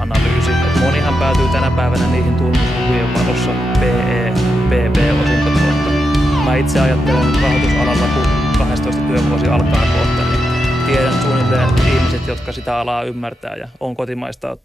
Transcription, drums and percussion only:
0.15 kick loud
0.15 open hi-hat soft
0.75 snare loud
0.75 open hi-hat soft
1.34 kick loud
1.34 open hi-hat soft
1.95 snare loud
1.95 open hi-hat soft
2.55 kick loud
2.55 open hi-hat soft
3.15 snare loud
3.15 open hi-hat soft
3.75 kick loud
3.75 open hi-hat medium
4.35 snare loud
4.35 open hi-hat soft
4.95 kick loud
4.95 open hi-hat soft
5.55 snare loud
5.55 open hi-hat soft
6.15 kick loud
6.15 open hi-hat medium
6.74 snare medium
6.74 open hi-hat soft
7.21 snare soft
7.34 kick medium
7.34 open hi-hat soft
7.64 kick medium
7.94 snare loud
7.94 open hi-hat soft
8.24 kick medium
8.54 kick loud
8.54 open hi-hat medium
9.16 snare medium
9.45 mid tom medium
9.59 floor tom medium
9.74 kick medium
9.74 crash medium
10.04 kick medium
10.04 crash soft
10.20 crash soft
10.34 kick medium
10.34 crash soft
10.50 crash soft
10.64 kick medium
10.64 crash soft
10.80 crash soft
10.94 kick medium
10.94 crash medium
11.11 snare medium
11.25 high tom medium
11.40 mid tom medium
11.55 mid tom medium
11.69 floor tom loud
11.78 kick loud
11.78 snare medium
11.78 crash loud

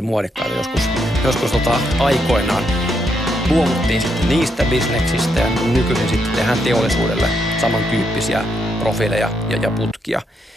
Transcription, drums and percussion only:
0.77 kick loud
0.77 ride medium
0.96 snare loud
1.15 kick loud
1.15 ride medium
1.36 snare loud
1.53 kick loud
1.53 ride medium
1.73 snare loud
1.91 kick loud
1.91 ride medium
2.12 snare loud
2.29 kick loud
2.29 ride medium
2.50 snare loud
2.68 kick loud
2.68 ride medium
2.89 snare loud
3.07 kick loud
3.07 ride medium
3.27 snare loud
3.45 kick loud
3.45 ride medium
3.66 snare loud
3.84 kick loud
3.84 ride medium
4.05 snare loud
4.22 kick loud
4.22 ride medium
4.42 snare loud
4.60 kick loud
4.60 ride medium
4.81 snare loud
4.99 kick loud
4.99 ride medium
5.19 snare loud
5.37 kick loud
5.37 ride medium
5.56 snare loud
5.75 kick loud
5.75 ride medium
5.96 snare loud
6.14 kick loud
6.14 ride medium
6.34 snare loud
6.53 snare medium
6.73 snare medium
6.91 kick loud
6.91 snare medium
7.20 kick loud
7.20 crash loud

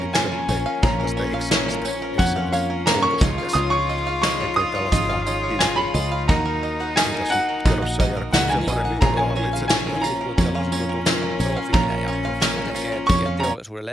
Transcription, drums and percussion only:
0.15 snare loud
0.15 tambourine medium
0.49 tambourine medium
0.83 kick loud
1.17 tambourine soft
1.51 snare loud
1.51 tambourine medium
1.85 tambourine medium
2.19 kick medium
2.19 tambourine medium
2.53 tambourine medium
2.87 snare loud
2.87 tambourine medium
3.21 kick loud
3.21 tambourine medium
3.89 tambourine soft
4.23 snare loud
4.23 tambourine medium
4.92 kick medium
4.92 tambourine medium
5.27 tambourine medium
5.60 snare loud
5.60 tambourine medium
5.95 tambourine medium
6.29 kick loud
6.29 tambourine soft
6.64 tambourine soft
6.97 snare loud
6.97 tambourine medium
7.32 tambourine medium
7.66 kick medium
7.66 tambourine medium
8.00 kick medium
8.00 tambourine medium
8.34 snare loud
8.34 tambourine medium
8.68 tambourine medium
9.02 kick loud
9.35 tambourine soft
9.69 snare loud
9.69 tambourine medium
10.04 tambourine medium
10.38 kick medium
10.38 tambourine medium
10.72 tambourine medium
11.06 snare loud
11.06 tambourine loud
11.40 tambourine medium
11.74 kick loud
12.08 tambourine soft
12.42 snare loud
12.42 tambourine loud
12.76 tambourine medium
13.09 kick medium
13.09 tambourine medium
13.44 tambourine medium

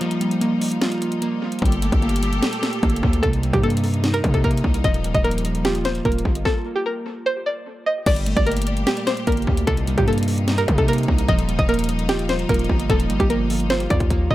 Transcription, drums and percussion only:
0.01 closed hi-hat medium
0.11 closed hi-hat medium
0.21 closed hi-hat medium
0.31 closed hi-hat medium
0.41 closed hi-hat medium
0.61 open hi-hat medium
0.72 closed hi-hat medium
0.81 snare loud
0.81 closed hi-hat medium
0.92 closed hi-hat medium
1.02 closed hi-hat medium
1.12 closed hi-hat medium
1.22 closed hi-hat medium
1.52 closed hi-hat soft
1.59 kick loud
1.59 closed hi-hat medium
1.66 closed hi-hat medium
1.72 closed hi-hat medium
1.82 closed hi-hat medium
1.92 kick loud
1.92 closed hi-hat medium
2.02 closed hi-hat soft
2.09 closed hi-hat medium
2.16 closed hi-hat medium
2.23 closed hi-hat medium
2.33 closed hi-hat medium
2.43 snare loud
2.43 closed hi-hat medium
2.53 closed hi-hat medium
2.63 snare loud
2.63 closed hi-hat medium
2.73 closed hi-hat medium
2.83 kick loud
2.83 closed hi-hat soft
2.90 closed hi-hat medium
2.96 closed hi-hat medium
3.03 kick loud
3.13 closed hi-hat medium
3.23 kick loud
3.23 closed hi-hat medium
3.33 closed hi-hat medium
3.43 closed hi-hat medium
3.53 kick loud
3.53 closed hi-hat medium
3.63 closed hi-hat medium
3.70 closed hi-hat medium
3.77 closed hi-hat medium
3.84 open hi-hat medium
3.94 closed hi-hat medium
4.04 snare loud
4.04 closed hi-hat medium
4.14 closed hi-hat medium
4.24 kick medium
4.24 closed hi-hat medium
4.34 kick loud
4.34 closed hi-hat medium
4.44 kick loud
4.44 closed hi-hat soft
4.51 closed hi-hat medium
4.57 closed hi-hat medium
4.64 kick loud
4.74 closed hi-hat medium
4.84 kick loud
4.84 closed hi-hat medium
4.94 closed hi-hat medium
5.04 closed hi-hat medium
5.15 kick loud
5.15 closed hi-hat medium
5.25 closed hi-hat medium
5.31 closed hi-hat medium
5.38 closed hi-hat medium
5.45 closed hi-hat medium
5.55 closed hi-hat medium
5.65 snare loud
5.65 closed hi-hat medium
5.75 closed hi-hat medium
5.85 snare loud
5.85 closed hi-hat medium
5.95 closed hi-hat soft
6.05 kick loud
6.05 closed hi-hat soft
6.12 closed hi-hat medium
6.18 closed hi-hat medium
6.25 kick medium
6.35 closed hi-hat medium
6.45 kick loud
6.45 snare medium
8.06 kick loud
8.06 closed hi-hat medium
8.06 crash loud
8.16 closed hi-hat medium
8.26 closed hi-hat medium
8.37 kick loud
8.37 closed hi-hat medium
8.47 closed hi-hat medium
8.52 closed hi-hat medium
8.57 closed hi-hat medium
8.62 closed hi-hat medium
8.67 closed hi-hat medium
8.77 closed hi-hat medium
8.87 snare loud
8.87 closed hi-hat medium
8.97 closed hi-hat medium
9.07 snare loud
9.07 closed hi-hat medium
9.17 closed hi-hat medium
9.27 kick loud
9.27 closed hi-hat medium
9.32 closed hi-hat medium
9.37 closed hi-hat medium
9.42 closed hi-hat soft
9.47 kick loud
9.57 closed hi-hat medium
9.67 kick loud
9.67 closed hi-hat medium
9.77 closed hi-hat medium
9.87 closed hi-hat medium
9.98 kick loud
9.98 closed hi-hat medium
10.08 closed hi-hat soft
10.13 closed hi-hat medium
10.18 closed hi-hat medium
10.23 closed hi-hat medium
10.28 open hi-hat medium
10.38 closed hi-hat medium
10.48 snare loud
10.48 closed hi-hat medium
10.58 closed hi-hat medium
10.68 kick medium
10.68 closed hi-hat medium
10.78 kick loud
10.78 closed hi-hat medium
10.88 closed hi-hat medium
10.93 closed hi-hat medium
10.98 closed hi-hat medium
11.03 closed hi-hat soft
11.08 kick loud
11.18 closed hi-hat medium
11.28 kick loud
11.28 closed hi-hat medium
11.39 closed hi-hat medium
11.49 closed hi-hat medium
11.59 kick loud
11.59 closed hi-hat medium
11.69 closed hi-hat medium
11.74 closed hi-hat medium
11.79 closed hi-hat medium
11.84 closed hi-hat medium
11.89 closed hi-hat medium
11.99 closed hi-hat medium
12.09 snare loud
12.09 closed hi-hat medium
12.19 closed hi-hat medium
12.29 snare loud
12.29 closed hi-hat medium
12.39 closed hi-hat medium
12.49 kick loud
12.49 closed hi-hat medium
12.54 closed hi-hat medium
12.59 closed hi-hat medium
12.64 closed hi-hat soft
12.69 kick loud
12.80 closed hi-hat medium
12.90 kick loud
12.90 closed hi-hat medium
13.00 closed hi-hat medium
13.10 closed hi-hat medium
13.20 kick loud
13.20 closed hi-hat medium
13.30 closed hi-hat medium
13.50 open hi-hat medium
13.60 closed hi-hat medium
13.70 snare loud
13.70 closed hi-hat medium
13.80 closed hi-hat medium
13.90 kick medium
13.90 closed hi-hat medium
14.00 kick loud
14.00 closed hi-hat medium
14.10 kick loud
14.10 closed hi-hat medium
14.31 kick loud

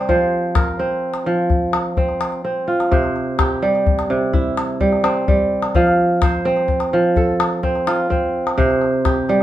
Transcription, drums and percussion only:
0.09 calabash thump medium
0.55 calabash thump medium
0.55 calabash click medium
1.14 calabash click soft
1.50 calabash thump medium
1.73 calabash click medium
1.97 calabash thump medium
2.09 calabash click soft
2.21 calabash click medium
2.32 calabash click soft
2.80 calabash click soft
2.92 calabash thump medium
2.92 calabash click soft
3.03 calabash click soft
3.16 calabash click soft
3.39 calabash thump medium
3.39 calabash click medium
3.63 calabash click soft
3.75 calabash click soft
3.86 calabash thump medium
3.99 calabash click soft
4.33 calabash thump medium
4.57 calabash click medium
4.80 calabash thump medium
4.92 calabash click soft
5.04 calabash click medium
5.28 calabash thump medium
5.63 calabash click medium
5.75 calabash thump medium
5.75 calabash click soft
5.87 calabash click soft
6.22 calabash thump medium
6.22 calabash click medium
6.46 calabash click soft
6.57 calabash click soft
6.68 calabash thump medium
6.80 calabash click medium
7.16 calabash thump medium
7.40 calabash click medium
7.63 calabash thump medium
7.75 calabash click soft
7.87 calabash click medium
8.11 calabash thump medium
8.47 calabash click soft
8.58 calabash thump medium
8.58 calabash click soft
8.70 calabash click soft
8.82 calabash click soft
9.05 calabash thump medium
9.05 calabash click medium
9.29 calabash click soft

